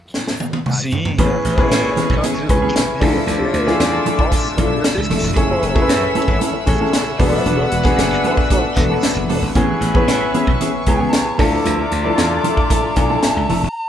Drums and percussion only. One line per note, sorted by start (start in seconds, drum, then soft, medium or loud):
0.14 snare medium
0.28 snare medium
0.40 high tom medium
0.53 high tom medium
0.66 mid tom medium
0.92 floor tom medium
1.05 floor tom loud
1.18 kick medium
1.18 closed hi-hat medium
1.45 snare soft
1.45 closed hi-hat medium
1.58 kick medium
1.71 snare loud
1.71 closed hi-hat medium
1.97 snare soft
1.97 closed hi-hat medium
2.10 kick medium
2.23 closed hi-hat loud
2.49 kick medium
2.49 closed hi-hat medium
2.76 snare loud
2.76 closed hi-hat loud
3.01 kick loud
3.01 open hi-hat medium
3.28 closed hi-hat medium
3.54 closed hi-hat medium
3.67 snare soft
3.80 snare loud
3.80 closed hi-hat medium
4.06 closed hi-hat medium
4.19 kick medium
4.32 kick medium
4.32 closed hi-hat loud
4.58 kick medium
4.58 closed hi-hat medium
4.84 snare loud
4.84 closed hi-hat loud
5.10 open hi-hat medium
5.36 kick medium
5.36 closed hi-hat medium
5.63 closed hi-hat medium
5.76 kick medium
5.89 snare loud
5.89 closed hi-hat medium
6.15 closed hi-hat medium
6.28 kick medium
6.41 closed hi-hat loud
6.67 kick medium
6.67 closed hi-hat medium
6.93 snare loud
6.93 closed hi-hat medium
7.20 kick loud
7.20 open hi-hat medium
7.46 closed hi-hat medium
7.71 closed hi-hat medium
7.85 kick loud
7.85 snare soft
7.98 snare loud
7.98 closed hi-hat medium
8.24 closed hi-hat medium
8.37 kick medium
8.50 kick medium
8.50 closed hi-hat loud
8.76 kick medium
8.76 closed hi-hat medium
9.03 snare loud
9.03 closed hi-hat loud
9.29 open hi-hat medium
9.55 kick medium
9.55 closed hi-hat medium
9.82 snare soft
9.82 closed hi-hat medium
9.95 kick medium
10.08 snare loud
10.08 closed hi-hat medium
10.34 closed hi-hat medium
10.47 kick medium
10.61 closed hi-hat loud
10.86 kick medium
10.86 closed hi-hat medium
11.13 snare loud
11.13 closed hi-hat loud
11.39 kick loud
11.39 open hi-hat medium
11.65 closed hi-hat medium
11.91 closed hi-hat medium
12.18 snare loud
12.18 closed hi-hat medium
12.44 closed hi-hat medium
12.57 kick medium
12.70 kick medium
12.70 closed hi-hat loud
12.96 kick medium
12.96 closed hi-hat medium
13.23 snare loud
13.23 closed hi-hat medium
13.49 open hi-hat medium